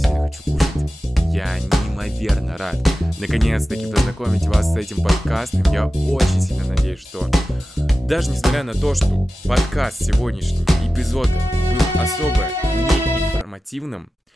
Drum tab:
HH |x-oxx-oxx-oxx-ox|x-oxx-oxx-oxx-ox|x-oxx-oxx-oxx-ox|x-oxx-oxx-oxx-ox|
CP |----x-------x---|----x-------x---|----x-------x---|----x-------x---|
SD |----o-------o---|----o-------o---|----o-------o---|----o-------o---|
BD |o---o---o---o---|o---o---o---o---|o---o---o---o---|o---o---o---o---|

HH |x-oxx-oxx-oxx-ox|xxoxxxoxxxoxxxox|
CP |----x-------x---|----x-------x---|
SD |----o-------o---|----o-------o---|
BD |o---o---o---o---|o---o---o---o---|